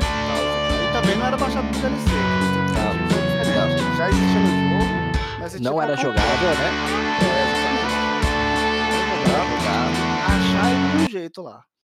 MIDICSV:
0, 0, Header, 1, 6, 480
1, 0, Start_track
1, 0, Key_signature, 2, "major"
1, 0, Tempo, 684151
1, 11, Time_signature, 6, 3, 24, 8
1, 7765, End_track
2, 0, Start_track
2, 0, Title_t, "Tonewheel organ"
2, 0, Program_c, 0, 16
2, 4350, Note_on_c, 0, 69, 60
2, 4353, Note_on_c, 0, 74, 62
2, 4354, Note_on_c, 0, 78, 59
2, 4357, Note_on_c, 0, 86, 68
2, 7197, Note_off_c, 0, 74, 0
2, 7199, Note_off_c, 0, 86, 0
2, 7227, Note_on_c, 0, 73, 62
2, 7234, Note_on_c, 0, 85, 72
2, 7765, Note_off_c, 0, 69, 0
2, 7765, Note_off_c, 0, 73, 0
2, 7765, Note_off_c, 0, 78, 0
2, 7765, Note_off_c, 0, 85, 0
2, 7765, End_track
3, 0, Start_track
3, 0, Title_t, "Trumpet"
3, 0, Program_c, 1, 56
3, 10, Note_on_c, 1, 74, 111
3, 1209, Note_off_c, 1, 74, 0
3, 1476, Note_on_c, 1, 71, 110
3, 1937, Note_on_c, 1, 69, 93
3, 1948, Note_off_c, 1, 71, 0
3, 2198, Note_on_c, 1, 73, 105
3, 2208, Note_off_c, 1, 69, 0
3, 2668, Note_on_c, 1, 71, 94
3, 2678, Note_off_c, 1, 73, 0
3, 2922, Note_on_c, 1, 69, 97
3, 2932, Note_off_c, 1, 71, 0
3, 3865, Note_off_c, 1, 69, 0
3, 4045, Note_on_c, 1, 64, 64
3, 4077, Note_on_c, 1, 66, 92
3, 4087, Note_off_c, 1, 64, 0
3, 4796, Note_off_c, 1, 66, 0
3, 4800, Note_on_c, 1, 69, 112
3, 5503, Note_on_c, 1, 71, 109
3, 5514, Note_off_c, 1, 69, 0
3, 5762, Note_on_c, 1, 69, 109
3, 5773, Note_off_c, 1, 71, 0
3, 6728, Note_off_c, 1, 69, 0
3, 6975, Note_on_c, 1, 66, 87
3, 7699, Note_on_c, 1, 69, 99
3, 7709, Note_off_c, 1, 66, 0
3, 7765, Note_off_c, 1, 69, 0
3, 7765, End_track
4, 0, Start_track
4, 0, Title_t, "Distorted electric guitar"
4, 0, Program_c, 2, 30
4, 12, Note_on_c, 2, 50, 91
4, 16, Note_on_c, 2, 57, 76
4, 20, Note_on_c, 2, 62, 97
4, 237, Note_off_c, 2, 50, 0
4, 239, Note_off_c, 2, 57, 0
4, 241, Note_off_c, 2, 62, 0
4, 254, Note_on_c, 2, 50, 79
4, 259, Note_on_c, 2, 57, 71
4, 468, Note_off_c, 2, 50, 0
4, 471, Note_off_c, 2, 57, 0
4, 493, Note_on_c, 2, 50, 71
4, 499, Note_on_c, 2, 57, 74
4, 708, Note_off_c, 2, 50, 0
4, 711, Note_off_c, 2, 57, 0
4, 736, Note_on_c, 2, 50, 64
4, 738, Note_on_c, 2, 57, 84
4, 949, Note_off_c, 2, 50, 0
4, 950, Note_off_c, 2, 57, 0
4, 977, Note_on_c, 2, 50, 68
4, 979, Note_on_c, 2, 57, 79
4, 1189, Note_off_c, 2, 50, 0
4, 1190, Note_off_c, 2, 57, 0
4, 1215, Note_on_c, 2, 50, 71
4, 1219, Note_on_c, 2, 57, 66
4, 1428, Note_off_c, 2, 50, 0
4, 1430, Note_off_c, 2, 57, 0
4, 1455, Note_on_c, 2, 42, 87
4, 1455, Note_on_c, 2, 49, 84
4, 1462, Note_on_c, 2, 54, 92
4, 1677, Note_off_c, 2, 42, 0
4, 1678, Note_off_c, 2, 49, 0
4, 1681, Note_off_c, 2, 54, 0
4, 1688, Note_on_c, 2, 42, 67
4, 1693, Note_on_c, 2, 49, 76
4, 1904, Note_off_c, 2, 42, 0
4, 1907, Note_off_c, 2, 49, 0
4, 1927, Note_on_c, 2, 42, 66
4, 1931, Note_on_c, 2, 49, 85
4, 2144, Note_off_c, 2, 42, 0
4, 2146, Note_off_c, 2, 49, 0
4, 2177, Note_on_c, 2, 42, 80
4, 2181, Note_on_c, 2, 49, 80
4, 2389, Note_off_c, 2, 42, 0
4, 2391, Note_off_c, 2, 49, 0
4, 2424, Note_on_c, 2, 42, 78
4, 2432, Note_on_c, 2, 49, 70
4, 2632, Note_off_c, 2, 42, 0
4, 2636, Note_off_c, 2, 49, 0
4, 2660, Note_on_c, 2, 42, 61
4, 2665, Note_on_c, 2, 49, 69
4, 2870, Note_off_c, 2, 42, 0
4, 2872, Note_off_c, 2, 49, 0
4, 2898, Note_on_c, 2, 42, 95
4, 2900, Note_on_c, 2, 49, 88
4, 2909, Note_on_c, 2, 54, 89
4, 3119, Note_off_c, 2, 42, 0
4, 3120, Note_off_c, 2, 49, 0
4, 3124, Note_off_c, 2, 54, 0
4, 3142, Note_on_c, 2, 42, 75
4, 3146, Note_on_c, 2, 49, 84
4, 3351, Note_off_c, 2, 42, 0
4, 3353, Note_off_c, 2, 49, 0
4, 3378, Note_on_c, 2, 49, 69
4, 3379, Note_on_c, 2, 42, 70
4, 3589, Note_off_c, 2, 42, 0
4, 3589, Note_off_c, 2, 49, 0
4, 4334, Note_on_c, 2, 50, 89
4, 4341, Note_on_c, 2, 57, 79
4, 4347, Note_on_c, 2, 62, 99
4, 4352, Note_on_c, 2, 66, 89
4, 4567, Note_off_c, 2, 66, 0
4, 4570, Note_on_c, 2, 66, 71
4, 4573, Note_off_c, 2, 62, 0
4, 4576, Note_on_c, 2, 62, 65
4, 4581, Note_off_c, 2, 57, 0
4, 4584, Note_on_c, 2, 57, 60
4, 4810, Note_off_c, 2, 50, 0
4, 4813, Note_on_c, 2, 50, 67
4, 4817, Note_off_c, 2, 57, 0
4, 4819, Note_on_c, 2, 57, 76
4, 4820, Note_off_c, 2, 62, 0
4, 4823, Note_on_c, 2, 62, 72
4, 4826, Note_off_c, 2, 66, 0
4, 4829, Note_on_c, 2, 66, 77
4, 5046, Note_off_c, 2, 66, 0
4, 5049, Note_on_c, 2, 66, 78
4, 5050, Note_off_c, 2, 62, 0
4, 5058, Note_on_c, 2, 62, 68
4, 5065, Note_off_c, 2, 57, 0
4, 5067, Note_on_c, 2, 57, 59
4, 5287, Note_off_c, 2, 50, 0
4, 5295, Note_on_c, 2, 50, 72
4, 5298, Note_off_c, 2, 57, 0
4, 5299, Note_off_c, 2, 62, 0
4, 5300, Note_on_c, 2, 57, 69
4, 5307, Note_on_c, 2, 62, 81
4, 5308, Note_off_c, 2, 66, 0
4, 5311, Note_on_c, 2, 66, 74
4, 5527, Note_off_c, 2, 66, 0
4, 5530, Note_on_c, 2, 66, 61
4, 5533, Note_off_c, 2, 62, 0
4, 5541, Note_on_c, 2, 62, 60
4, 5543, Note_off_c, 2, 57, 0
4, 5546, Note_on_c, 2, 57, 53
4, 5764, Note_off_c, 2, 50, 0
4, 5772, Note_on_c, 2, 50, 103
4, 5773, Note_off_c, 2, 57, 0
4, 5773, Note_off_c, 2, 62, 0
4, 5776, Note_on_c, 2, 57, 91
4, 5782, Note_on_c, 2, 62, 106
4, 5785, Note_off_c, 2, 66, 0
4, 5787, Note_on_c, 2, 66, 97
4, 6008, Note_off_c, 2, 66, 0
4, 6011, Note_on_c, 2, 66, 66
4, 6015, Note_off_c, 2, 62, 0
4, 6023, Note_on_c, 2, 62, 73
4, 6025, Note_off_c, 2, 57, 0
4, 6028, Note_on_c, 2, 57, 63
4, 6244, Note_off_c, 2, 50, 0
4, 6253, Note_on_c, 2, 50, 70
4, 6258, Note_off_c, 2, 62, 0
4, 6259, Note_off_c, 2, 57, 0
4, 6262, Note_on_c, 2, 57, 75
4, 6266, Note_on_c, 2, 62, 73
4, 6267, Note_off_c, 2, 66, 0
4, 6270, Note_on_c, 2, 66, 74
4, 6483, Note_off_c, 2, 66, 0
4, 6486, Note_on_c, 2, 66, 76
4, 6487, Note_off_c, 2, 62, 0
4, 6496, Note_on_c, 2, 62, 72
4, 6501, Note_off_c, 2, 57, 0
4, 6504, Note_on_c, 2, 57, 68
4, 6728, Note_off_c, 2, 50, 0
4, 6737, Note_on_c, 2, 50, 73
4, 6740, Note_off_c, 2, 57, 0
4, 6741, Note_off_c, 2, 62, 0
4, 6743, Note_on_c, 2, 57, 73
4, 6750, Note_on_c, 2, 62, 82
4, 6753, Note_off_c, 2, 66, 0
4, 6755, Note_on_c, 2, 66, 89
4, 6961, Note_off_c, 2, 66, 0
4, 6963, Note_on_c, 2, 66, 65
4, 6968, Note_off_c, 2, 62, 0
4, 6976, Note_on_c, 2, 62, 66
4, 6983, Note_off_c, 2, 57, 0
4, 6986, Note_on_c, 2, 57, 56
4, 7200, Note_off_c, 2, 62, 0
4, 7201, Note_off_c, 2, 50, 0
4, 7212, Note_on_c, 2, 42, 90
4, 7217, Note_on_c, 2, 49, 92
4, 7218, Note_on_c, 2, 54, 99
4, 7219, Note_off_c, 2, 57, 0
4, 7222, Note_on_c, 2, 57, 107
4, 7227, Note_off_c, 2, 66, 0
4, 7227, Note_on_c, 2, 61, 99
4, 7230, Note_on_c, 2, 66, 107
4, 7450, Note_off_c, 2, 66, 0
4, 7452, Note_on_c, 2, 66, 74
4, 7458, Note_off_c, 2, 61, 0
4, 7459, Note_off_c, 2, 57, 0
4, 7460, Note_on_c, 2, 61, 76
4, 7462, Note_on_c, 2, 57, 72
4, 7464, Note_off_c, 2, 54, 0
4, 7466, Note_on_c, 2, 54, 61
4, 7683, Note_off_c, 2, 54, 0
4, 7686, Note_on_c, 2, 54, 66
4, 7695, Note_off_c, 2, 57, 0
4, 7696, Note_off_c, 2, 49, 0
4, 7698, Note_on_c, 2, 57, 71
4, 7700, Note_off_c, 2, 61, 0
4, 7703, Note_on_c, 2, 61, 70
4, 7706, Note_off_c, 2, 66, 0
4, 7709, Note_on_c, 2, 66, 80
4, 7765, Note_off_c, 2, 42, 0
4, 7765, Note_off_c, 2, 54, 0
4, 7765, Note_off_c, 2, 57, 0
4, 7765, Note_off_c, 2, 61, 0
4, 7765, Note_off_c, 2, 66, 0
4, 7765, End_track
5, 0, Start_track
5, 0, Title_t, "Picked electric bass"
5, 0, Program_c, 3, 34
5, 7, Note_on_c, 3, 38, 109
5, 474, Note_off_c, 3, 38, 0
5, 593, Note_on_c, 3, 37, 86
5, 879, Note_off_c, 3, 37, 0
5, 960, Note_on_c, 3, 37, 86
5, 1336, Note_off_c, 3, 37, 0
5, 1443, Note_on_c, 3, 42, 103
5, 1911, Note_off_c, 3, 42, 0
5, 2040, Note_on_c, 3, 40, 80
5, 2323, Note_off_c, 3, 40, 0
5, 2397, Note_on_c, 3, 40, 82
5, 2774, Note_off_c, 3, 40, 0
5, 2888, Note_on_c, 3, 42, 110
5, 3354, Note_off_c, 3, 42, 0
5, 3476, Note_on_c, 3, 40, 82
5, 3574, Note_off_c, 3, 40, 0
5, 4325, Note_on_c, 3, 38, 98
5, 4512, Note_off_c, 3, 38, 0
5, 4562, Note_on_c, 3, 38, 77
5, 4937, Note_off_c, 3, 38, 0
5, 5040, Note_on_c, 3, 38, 84
5, 5230, Note_off_c, 3, 38, 0
5, 5277, Note_on_c, 3, 38, 70
5, 5654, Note_off_c, 3, 38, 0
5, 5768, Note_on_c, 3, 38, 94
5, 5955, Note_off_c, 3, 38, 0
5, 5997, Note_on_c, 3, 38, 84
5, 6375, Note_off_c, 3, 38, 0
5, 6481, Note_on_c, 3, 38, 95
5, 6671, Note_off_c, 3, 38, 0
5, 6722, Note_on_c, 3, 40, 79
5, 7099, Note_off_c, 3, 40, 0
5, 7211, Note_on_c, 3, 42, 105
5, 7398, Note_off_c, 3, 42, 0
5, 7446, Note_on_c, 3, 42, 89
5, 7765, Note_off_c, 3, 42, 0
5, 7765, End_track
6, 0, Start_track
6, 0, Title_t, "Drums"
6, 5, Note_on_c, 9, 42, 82
6, 9, Note_on_c, 9, 36, 96
6, 75, Note_off_c, 9, 42, 0
6, 80, Note_off_c, 9, 36, 0
6, 247, Note_on_c, 9, 42, 69
6, 317, Note_off_c, 9, 42, 0
6, 487, Note_on_c, 9, 42, 56
6, 489, Note_on_c, 9, 36, 71
6, 558, Note_off_c, 9, 42, 0
6, 559, Note_off_c, 9, 36, 0
6, 726, Note_on_c, 9, 42, 88
6, 730, Note_on_c, 9, 38, 99
6, 796, Note_off_c, 9, 42, 0
6, 801, Note_off_c, 9, 38, 0
6, 970, Note_on_c, 9, 42, 65
6, 1040, Note_off_c, 9, 42, 0
6, 1214, Note_on_c, 9, 42, 67
6, 1284, Note_off_c, 9, 42, 0
6, 1450, Note_on_c, 9, 36, 104
6, 1453, Note_on_c, 9, 42, 85
6, 1521, Note_off_c, 9, 36, 0
6, 1524, Note_off_c, 9, 42, 0
6, 1692, Note_on_c, 9, 42, 62
6, 1762, Note_off_c, 9, 42, 0
6, 1930, Note_on_c, 9, 36, 61
6, 1935, Note_on_c, 9, 42, 60
6, 2000, Note_off_c, 9, 36, 0
6, 2005, Note_off_c, 9, 42, 0
6, 2173, Note_on_c, 9, 42, 86
6, 2178, Note_on_c, 9, 38, 92
6, 2243, Note_off_c, 9, 42, 0
6, 2248, Note_off_c, 9, 38, 0
6, 2410, Note_on_c, 9, 42, 68
6, 2481, Note_off_c, 9, 42, 0
6, 2648, Note_on_c, 9, 42, 72
6, 2719, Note_off_c, 9, 42, 0
6, 2888, Note_on_c, 9, 36, 104
6, 2890, Note_on_c, 9, 42, 97
6, 2958, Note_off_c, 9, 36, 0
6, 2960, Note_off_c, 9, 42, 0
6, 3126, Note_on_c, 9, 42, 65
6, 3196, Note_off_c, 9, 42, 0
6, 3369, Note_on_c, 9, 36, 62
6, 3372, Note_on_c, 9, 42, 59
6, 3439, Note_off_c, 9, 36, 0
6, 3442, Note_off_c, 9, 42, 0
6, 3603, Note_on_c, 9, 49, 85
6, 3607, Note_on_c, 9, 36, 88
6, 3673, Note_off_c, 9, 49, 0
6, 3677, Note_off_c, 9, 36, 0
6, 4329, Note_on_c, 9, 49, 112
6, 4330, Note_on_c, 9, 36, 100
6, 4399, Note_off_c, 9, 49, 0
6, 4400, Note_off_c, 9, 36, 0
6, 4577, Note_on_c, 9, 42, 66
6, 4647, Note_off_c, 9, 42, 0
6, 4816, Note_on_c, 9, 42, 59
6, 4886, Note_off_c, 9, 42, 0
6, 5056, Note_on_c, 9, 42, 93
6, 5061, Note_on_c, 9, 38, 96
6, 5126, Note_off_c, 9, 42, 0
6, 5131, Note_off_c, 9, 38, 0
6, 5296, Note_on_c, 9, 42, 67
6, 5367, Note_off_c, 9, 42, 0
6, 5535, Note_on_c, 9, 42, 75
6, 5605, Note_off_c, 9, 42, 0
6, 5770, Note_on_c, 9, 42, 102
6, 5773, Note_on_c, 9, 36, 113
6, 5840, Note_off_c, 9, 42, 0
6, 5843, Note_off_c, 9, 36, 0
6, 6005, Note_on_c, 9, 42, 71
6, 6075, Note_off_c, 9, 42, 0
6, 6252, Note_on_c, 9, 42, 64
6, 6322, Note_off_c, 9, 42, 0
6, 6493, Note_on_c, 9, 42, 100
6, 6498, Note_on_c, 9, 38, 108
6, 6563, Note_off_c, 9, 42, 0
6, 6568, Note_off_c, 9, 38, 0
6, 6732, Note_on_c, 9, 42, 81
6, 6802, Note_off_c, 9, 42, 0
6, 6976, Note_on_c, 9, 42, 70
6, 7046, Note_off_c, 9, 42, 0
6, 7216, Note_on_c, 9, 36, 103
6, 7220, Note_on_c, 9, 42, 88
6, 7286, Note_off_c, 9, 36, 0
6, 7290, Note_off_c, 9, 42, 0
6, 7461, Note_on_c, 9, 42, 73
6, 7531, Note_off_c, 9, 42, 0
6, 7707, Note_on_c, 9, 42, 60
6, 7765, Note_off_c, 9, 42, 0
6, 7765, End_track
0, 0, End_of_file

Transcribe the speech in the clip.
tal, sei lá. E também não era baixado por DLC, que nos tempos Ah, antigos era diferente. não. Ele já existia no jogo, mas Não era jogável, né? É, exatamente. Não era jogável. era você tinha jogável. que achar ele de algum jeito lá.